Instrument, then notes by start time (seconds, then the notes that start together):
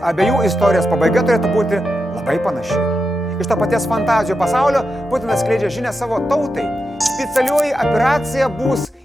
grand piano
Already playing: D#2 D#3 G3 D4 G4 A#4 D5 D#5
0.20 F2 C5 D#5 G5
0.61 A4 C5 F5
1.05 F3 A3 D#4
1.44 D#5
1.85 D5
2.27 C5
2.70 F2 A4 D5
3.56 D3 F3 C4
3.97 D#5
4.42 A4 C5 F5
5.29 A#2 C5 D5 G5
6.17 G3 A#3 C4 D4
6.58 F5
7.00 A5
7.40 G5
7.83 D#2 A#4 D5 F5
8.64 D3 D#3 G3